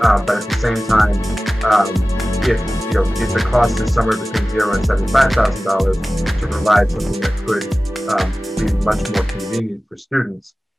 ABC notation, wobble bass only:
X:1
M:4/4
L:1/16
Q:"Swing 16ths" 1/4=125
K:F#phr
V:1 name="Wobble bass" clef=bass
z6 z F,,,3 F,,, z4 z | F,,, F,,,4 E,,,2 z2 F,,, F,,, F,,2 F,,,3- | F,,, z6 F,,,4 F,,,3 z2 | E,,, E,,,4 D,,2 z2 E,,, E,,, z4 z |
z6 z E,,,3 E,,, z4 z |]